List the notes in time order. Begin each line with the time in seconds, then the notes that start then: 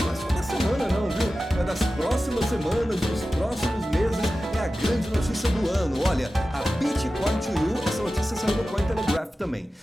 Already playing: E2
0.00 E2 E3 G3 C#4 E4 C6
0.19 snare
0.29 A1 A2 A5, kick, snare
0.48 G3 B3 C#4 G5, snare
0.55 snare
0.59 E2 E3 G3 C#4 E4 E5, kick, snare, hi-hat pedal
0.79 C#4 E4 G5, snare
0.89 E2 G3 B3 C#4 E5, kick, snare
1.05 D#5
1.09 A1 E5, snare
1.15 snare
1.19 D2 E3 G3 C#4 E4, kick, snare, hi-hat pedal
1.35 F5, muted upright bass stroke, snare
1.40 F#5
1.50 E1 E2 F#3 G#3 D4, kick, snare
1.69 muted upright bass stroke, snare
1.75 snare
1.80 B1 D3 G#3 B3 E4 F#5, kick, snare, hi-hat pedal
1.99 B3 E4 E5, muted upright bass stroke, snare
2.10 G#1 B2 F#3 G#3 D4 C#5, kick, snare
2.30 E1 B4, snare
2.36 snare
2.41 C#2 C#3 G#4, kick, snare, hi-hat pedal
2.60 muted upright bass stroke, snare
2.71 D2 D3, kick, snare
2.90 muted upright bass stroke, snare
2.97 snare
3.02 A2 D3 A3 C4 F#4, kick, snare, hi-hat pedal
3.20 F#3 C4 E4, muted upright bass stroke, snare
3.32 F#2 C3, kick, snare
3.51 D2, snare
3.57 G#5, snare
3.62 A2 B2 A5, kick, snare, hi-hat pedal
3.82 E5, muted upright bass stroke, snare
3.93 A1 A2 A5, kick, snare
4.12 E5, muted upright bass stroke, snare
4.18 G#5, snare
4.23 E2 E3 G3 C#4 E4 A5, kick, snare, hi-hat pedal
4.42 G3 B3 C#4 E4 E5, muted upright bass stroke, snare
4.53 C#2 G2 E5, kick, snare
4.72 A1, snare
4.78 snare
4.83 E2 F#2, kick, snare, hi-hat pedal
5.03 snare
5.14 E1 E2 F#3 G#3 D4, kick, snare
5.33 muted upright bass stroke, snare
5.39 snare
5.44 B1 D3 G#3 B3 E4, kick, snare, hi-hat pedal
5.63 B3 E4, muted upright bass stroke, snare
5.74 G#1 F#2, kick, snare
5.93 E1, snare
6.00 snare
6.05 G#1 G#2, kick, snare, hi-hat pedal
6.24 snare
6.35 A1 A2 C#5 E5 G5 A5, kick, snare
6.53 C#5 E5 A5, muted upright bass stroke, snare
6.60 B4, snare
6.64 E2 E3 G3 C#4 E4 C5 C#5 E5 A5, snare, hi-hat pedal
6.83 C#4 E4 A4 C#5 E5 G5, muted upright bass stroke, snare
6.90 snare
6.95 C#2 B2 C#5 E5 A5, kick, snare
7.11 F#4 C#5 E5
7.15 A1 G4 A5, snare
7.21 snare
7.25 C#2 C#3 C#4 A4 C#5 E5 A5, snare, hi-hat pedal
7.45 C#5 E5 G5, muted upright bass stroke, snare
7.56 D2 D3 D5 F#5 A5, kick, snare
7.75 D5 F#5 A5, snare
7.81 B4, snare
7.86 A2 D3 A3 C4 F#4 C5 D5 F#5 A5, snare, hi-hat pedal
8.05 C4 F#4 A4 D5 F#5 A5, muted upright bass stroke, snare
8.16 F#2 A2 D5 F#5 A5, kick, snare
8.32 G#4 D5
8.36 D2 A4 F#5 A5, snare
8.42 snare
8.47 G1 D3 A3 C4 F#4 D5 F#5 C6, snare, hi-hat pedal
8.67 C4 F#4 D5 F#5 C6, muted upright bass stroke, snare
8.78 A1 A2 C#5 E5 A5, kick, snare
8.97 C#5 E5 A5, muted upright bass stroke, snare
9.02 snare
9.07 E2 E3 G3 C#4 E4 C#5 E5 F#5 G5, snare, hi-hat pedal